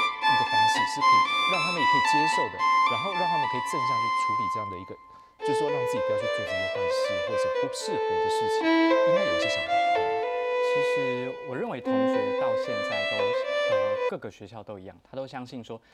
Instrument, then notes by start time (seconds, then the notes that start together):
violin
0.23 A5
0.48 A5
0.75 B5
1.01 C6
1.27 D6
1.54 E6
1.79 B5
2.05 A5
2.33 B5
2.60 C6
2.87 D6
3.14 A5
3.43 B5
3.70 C6
5.41 A4
5.69 B4
5.96 C5
6.22 D5
6.49 E5
6.77 B4
6.90 C5
7.04 D5
7.29 C5
7.55 B4
7.82 A4
8.63 E4
8.90 C5
9.17 D5
9.42 E5
9.68 F5
9.95 A4
10.23 B4
11.85 C4
12.13 B4
12.39 C5
12.66 D5
12.92 E5
13.19 B4
13.33 C5
13.45 D5
13.72 C5
13.97 B4